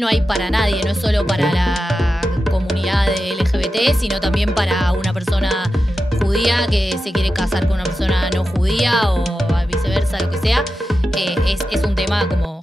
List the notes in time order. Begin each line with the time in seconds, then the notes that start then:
0.12 F1 F3, kick, percussion blips
0.35 F4, cross-stick, closed hi-hat, percussion blips
0.49 C2
0.59 F3, kick, cross-stick
0.73 percussion blips
0.82 F2, cross-stick, closed hi-hat
0.96 F3
1.06 kick
1.19 F4, cross-stick
1.29 closed hi-hat, mid tom, percussion blips
1.43 F3, cross-stick
1.53 kick, cross-stick
1.66 G#1, cross-stick
1.76 F3, closed hi-hat
1.90 closed hi-hat, mid tom, percussion blips
1.99 F1 F4, kick, cross-stick
2.23 F3, kick, cross-stick, closed hi-hat
2.37 C2, mid tom
2.46 kick, cross-stick, percussion blips
2.60 F3
2.70 F2, closed hi-hat, percussion blips
2.83 F4, cross-stick
2.93 kick
3.07 F3, cross-stick, percussion blips
3.17 closed hi-hat
3.31 cross-stick
3.40 F3, kick, cross-stick
3.54 G#1 G#4
3.63 F4, cross-stick, closed hi-hat, percussion blips
3.77 closed hi-hat, percussion blips
3.87 F1 F3, kick, cross-stick
4.10 cross-stick, closed hi-hat, percussion blips
4.24 C2 F3, percussion blips
4.34 kick, cross-stick
4.48 F4, cross-stick, percussion blips
4.57 F2, closed hi-hat
4.71 F3, cross-stick
4.81 kick, percussion blips
4.94 cross-stick
5.04 F3, closed hi-hat, mid tom
5.27 F4, kick, cross-stick
5.41 G#1, percussion blips
5.51 F3, cross-stick, closed hi-hat
5.65 closed hi-hat, mid tom
5.74 F1, kick, cross-stick
5.88 F3
5.98 kick, closed hi-hat, percussion blips
6.12 C2 F4, cross-stick, mid tom
6.21 kick, cross-stick
6.35 F3, cross-stick
6.45 F2, closed hi-hat, percussion blips
6.58 cross-stick, percussion blips
6.68 F3, kick
6.92 C4, cross-stick, closed hi-hat
7.15 F3, kick, cross-stick, percussion blips
7.29 F2
7.38 F1, cross-stick, closed hi-hat
7.52 F2 G3, closed hi-hat, percussion blips
7.62 F1 F3, kick, percussion blips
7.85 D#3, cross-stick, closed hi-hat, percussion blips
7.99 C2
8.09 F3, kick, cross-stick
8.22 percussion blips
8.32 F2, cross-stick, closed hi-hat
8.46 F3
8.56 kick
8.69 D#3, cross-stick
8.79 closed hi-hat, mid tom, percussion blips
8.93 F3, cross-stick
9.03 kick, cross-stick
9.16 G#1, cross-stick
9.26 F3, closed hi-hat
9.40 closed hi-hat, mid tom, percussion blips
9.49 F1 D#3, kick, cross-stick
9.73 F3, kick, cross-stick, closed hi-hat
9.87 C2, mid tom
9.96 kick, cross-stick, percussion blips
10.10 F3
10.20 F2, closed hi-hat, percussion blips
10.33 D#3, cross-stick
10.43 kick
10.57 F3, cross-stick, percussion blips
10.67 closed hi-hat
10.80 cross-stick
10.90 F3, kick, cross-stick
11.04 G#1 G#4
11.13 D#3, cross-stick, closed hi-hat, percussion blips
11.27 closed hi-hat, percussion blips
11.37 F1 F3, kick, cross-stick
11.60 cross-stick, closed hi-hat, percussion blips
11.74 C2 F3, percussion blips
11.84 kick, cross-stick
11.97 D#3, cross-stick, percussion blips
12.07 F2, closed hi-hat
12.21 F3, cross-stick
12.31 kick, percussion blips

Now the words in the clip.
no hay para nadie, no es solo para la comunidad de LGBT, sino también para una persona judía que se quiere casar con una persona no judía o viceversa, lo que sea. Eh, es, es un tema como